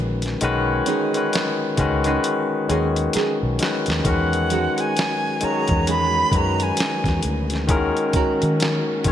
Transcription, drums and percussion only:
0.22 snare, closed hi-hat
0.41 closed hi-hat
0.86 closed hi-hat
1.14 closed hi-hat
1.33 snare, closed hi-hat
1.77 kick, closed hi-hat
2.04 closed hi-hat
2.24 closed hi-hat
2.70 closed hi-hat
2.96 closed hi-hat
3.13 snare, closed hi-hat
3.59 snare, closed hi-hat
3.86 closed hi-hat
3.90 snare
4.05 kick, closed hi-hat
4.33 closed hi-hat
4.50 closed hi-hat
4.78 closed hi-hat
4.97 snare, closed hi-hat
5.41 closed hi-hat
5.68 kick, closed hi-hat
5.87 closed hi-hat
6.32 kick, closed hi-hat
6.60 closed hi-hat
6.77 snare, closed hi-hat
7.04 kick, snare, closed hi-hat
7.23 closed hi-hat
7.50 snare, closed hi-hat
7.69 kick, closed hi-hat
7.97 closed hi-hat
8.13 kick, closed hi-hat
8.42 closed hi-hat
8.60 snare, closed hi-hat
9.04 kick, closed hi-hat

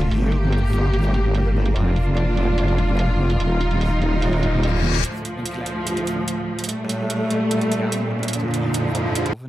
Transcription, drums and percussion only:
0.01 closed hi-hat
0.11 closed hi-hat
0.32 closed hi-hat
0.52 closed hi-hat
0.73 closed hi-hat
0.93 closed hi-hat
1.04 closed hi-hat
1.14 closed hi-hat
1.35 closed hi-hat
1.65 closed hi-hat
1.76 closed hi-hat
1.96 closed hi-hat
2.17 closed hi-hat
2.37 closed hi-hat
2.58 closed hi-hat
2.68 closed hi-hat
2.78 closed hi-hat
2.99 closed hi-hat
3.30 closed hi-hat
3.40 closed hi-hat
3.61 closed hi-hat
3.71 closed hi-hat
3.81 closed hi-hat
4.02 closed hi-hat
4.22 closed hi-hat
4.33 closed hi-hat
4.43 closed hi-hat
4.63 closed hi-hat
4.94 closed hi-hat
5.04 closed hi-hat
5.25 closed hi-hat
5.46 closed hi-hat
5.66 closed hi-hat
5.87 closed hi-hat
5.97 closed hi-hat
6.07 closed hi-hat
6.28 closed hi-hat
6.59 closed hi-hat
6.64 closed hi-hat
6.69 closed hi-hat
6.89 closed hi-hat
7.10 closed hi-hat
7.30 closed hi-hat
7.51 closed hi-hat
7.61 closed hi-hat
7.72 closed hi-hat
7.92 closed hi-hat
8.23 closed hi-hat
8.28 closed hi-hat
8.33 closed hi-hat
8.54 closed hi-hat
8.74 closed hi-hat
8.95 closed hi-hat
9.15 closed hi-hat
9.26 closed hi-hat

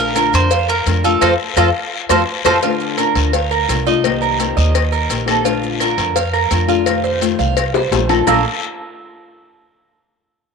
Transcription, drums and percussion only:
0.16 cowbell, short guiro, claves, maracas
0.33 cowbell, short guiro, maracas
0.51 cowbell, long guiro, maracas
0.68 claves, maracas
0.86 cowbell, short guiro, maracas
1.04 short guiro, maracas
1.22 cowbell, long guiro, claves, maracas
1.57 cowbell, long guiro, claves, maracas
2.09 cowbell, long guiro, claves, maracas
2.45 cowbell, long guiro, claves, maracas
2.63 cowbell, long guiro, maracas
2.80 maracas
2.98 cowbell, short guiro, claves, maracas
3.15 cowbell, short guiro, maracas
3.33 cowbell, long guiro, maracas
3.51 claves, maracas
3.69 cowbell, short guiro, maracas
3.87 short guiro, maracas
4.04 cowbell, long guiro, claves, maracas
4.23 maracas
4.40 cowbell, short guiro, maracas
4.58 short guiro, maracas
4.75 cowbell, long guiro, claves, maracas
4.93 maracas
5.10 cowbell, short guiro, maracas
5.28 cowbell, short guiro, claves, maracas
5.45 cowbell, long guiro, maracas
5.63 maracas
5.80 cowbell, short guiro, claves, maracas
5.98 cowbell, short guiro, maracas
6.16 cowbell, long guiro, maracas
6.33 claves, maracas
6.51 cowbell, short guiro, maracas
6.69 short guiro, maracas
6.86 cowbell, long guiro, claves, maracas
7.04 maracas
7.21 cowbell, short guiro, maracas
7.39 short guiro, maracas
7.57 cowbell, long guiro, claves, maracas
7.74 high bongo, maracas
7.92 cowbell, high bongo, short guiro, maracas
8.09 cowbell, low bongo, short guiro, claves, maracas
8.27 low bongo, long guiro, claves, maracas

